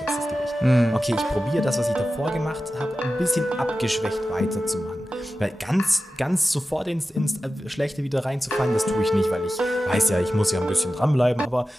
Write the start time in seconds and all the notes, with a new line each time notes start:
Already playing: E5
0.08 D4 D5, taiko rim
1.12 E4
1.18 D4
1.22 D5
1.58 taiko high
1.95 B3
2.25 A3 B4
2.32 A4
2.81 A3
2.94 D5
2.99 B3 B4, taiko rim
3.37 taiko high
3.51 B3
3.69 A3 A4
4.05 A3
4.09 A4
4.41 taiko high
5.12 B3
5.80 taiko rim
7.17 taiko high
8.51 F3 A4, taiko rim
8.86 A3, taiko high
9.58 B3 B4
9.93 A3 A4, taiko high
10.61 D4
10.68 B3
11.39 D4 D5, taiko rim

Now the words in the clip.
jetzt das Gewicht? Okay, ich probiere das, was ich davor gemacht habe, ein bisschen abgeschwächt weiterzumachen. Weil ganz, ganz sofort ins, ins Schlechte wieder reinzufallen, das tue ich nicht, weil ich weiß ja, ich muss ja ein bisschen dranbleiben, aber